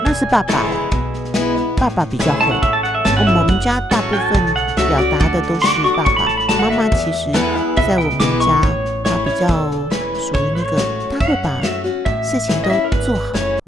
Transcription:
0.05 E1 E2 G#5, kick, snare
0.28 snare
0.48 E3 G#3 B3 E4 A4 C#5 E5, snare, hi-hat pedal
0.69 G#4, snare
0.75 B4
0.91 B1 B2, kick, snare
1.14 snare
1.24 snare
1.34 E3 G#3 B3 E4, snare, hi-hat pedal
1.56 B3 E4, snare
1.77 A1 A2, kick, snare
1.88 snare
1.99 snare
2.09 snare
2.19 B1 E3 A3 C#4 E4 G#4 B4 E5, snare, hi-hat pedal
2.40 C#4 E4 A4 A5, snare
2.46 C#5
2.51 F#5
2.62 A1 E2 E5, kick, snare
2.73 A5
2.83 F#5, snare
2.95 E5
3.05 G#1 E3 A3 C#4 E4 A5, snare, hi-hat pedal
3.17 F#5
3.27 C#4 E4 E5, snare
3.48 F#1 F#2 F#5, kick, snare
3.59 snare
3.70 snare
3.91 A1 F#3 A3 C#4 F#4 A4 C#5 E5, snare, hi-hat pedal
4.13 A5, snare
4.18 F#5
4.34 B1 C#3, kick, snare
4.46 snare
4.56 F#5, snare
4.67 snare
4.77 C#2 F#3 A3 C#4 F#4 E5, snare, hi-hat pedal
4.98 C#4 F#4 D5, snare
5.20 D2 D3 A4 D5 F#5, kick, snare
5.42 snare
5.53 snare
5.62 D3 A3 D4 F#4 D6, snare, hi-hat pedal
5.84 D4 F#4 C#6, snare
5.94 D6
6.05 A1 A2 C#6, kick, snare
6.17 B5, snare
6.27 A5, snare
6.37 B5, snare
6.49 D3 A3 D4 F#4 A5, snare, hi-hat pedal
6.59 F#5
6.70 E5, snare
6.92 E2, kick, snare
7.03 snare
7.14 snare
7.33 E3 G#3 B3 E4 A4 B4 F#5, snare, hi-hat pedal
7.54 B3 E4 G#4, snare
7.62 E5
7.77 C#2 B2 E5, kick, snare
7.98 G5, snare
8.10 snare
8.20 B1 E3 G#3 B3 E4 D6, snare, hi-hat pedal
8.40 B3 E4 C#6, snare
8.63 A1 A2 C#5, kick, snare
8.85 snare
9.05 E3 A3 C#4 E4 C#5, snare, hi-hat pedal
9.26 C#4 E4 C#5, snare
9.38 snare
9.48 E1 E2 A4, kick, snare
9.71 snare
9.90 E3 A3 C#4 E4 B4, snare, hi-hat pedal
10.14 snare
10.34 A1 A3 C#5, kick, snare
10.55 C#5, snare
10.76 A3 C#4 F#4, snare, hi-hat pedal
10.99 snare
11.20 F#2 C#4 F#5, kick, snare
11.42 snare
11.62 A3 C#4 F#4, snare, hi-hat pedal
11.66 E5
11.84 C#4 F#4, snare
12.05 A1 A2 E5, kick, snare
12.28 snare
12.48 E3 A3 C#4 E4, snare, hi-hat pedal
12.64 D#5
12.70 C#4 E4 E5, snare
12.84 A#4
12.92 G#1 E2 B4, kick, snare
13.14 snare
13.33 F#1 E3 A3 C#4 E4 C#5, snare, hi-hat pedal
13.56 snare

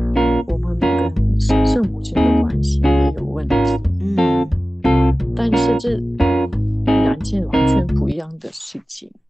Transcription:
Already playing: A#1
0.16 C#4 F4 A#4
0.49 A#1
0.81 F2 C#4 F4 A#4
1.16 G#1
1.49 C4 D#4 G#4
1.83 G#1
2.16 D#2 C4 D#4 G#4
2.50 C#2
2.84 C#4 F4 G#4
3.18 C#2
3.50 G#1 C#4 F4 A#4
3.84 F2
4.18 C4 F4 A4
4.52 F2
4.84 C2 C4 F4 A4
5.20 A#1
5.53 C#4 F4 A#4
5.87 A#1
6.20 F2 C#4 F4 A#4
6.53 G#1
6.87 C4 D#4 G#4
7.20 G#1
7.53 C2 C4 D#4 A#4
7.89 C#2

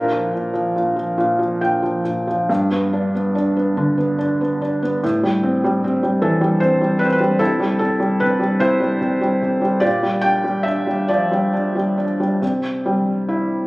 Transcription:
Already playing: A#2 D4 A#4
0.12 F3
0.33 A#2
0.53 F3
0.76 A#2
0.96 F3
1.18 A#2
1.39 F3
1.61 A#2 G5
1.82 F3
2.04 A#2
2.27 F3
2.49 G2
2.71 B3
2.93 D4
3.15 B3
3.35 D4
3.56 B3
3.77 D3
3.98 B3
4.18 D4
4.41 B3
4.62 D4
4.83 B3
5.03 A2
5.23 G3
5.43 C4
5.64 G3
5.84 C4
6.03 G3
6.22 E3 A4
6.41 G3
6.60 C4 C5
6.81 G3
6.99 C4 B4
7.05 C5
7.12 B4
7.21 G3
7.39 C3 E4 A4
7.60 G3
7.79 C3 A4
8.00 G3
8.20 C3 B4
8.40 G3
8.60 C3 E4 C5
8.80 G3
9.01 C3
9.21 G3
9.42 C3
9.61 G3
9.80 A#2 G4 D5
10.03 G3
10.21 D4 G5
10.44 G3
10.63 D4 E5
10.87 G3
11.08 F3 D5
11.32 G3
11.53 D4
11.75 G3
11.98 D4
12.20 G3
12.42 C3
12.86 G3
13.29 E4

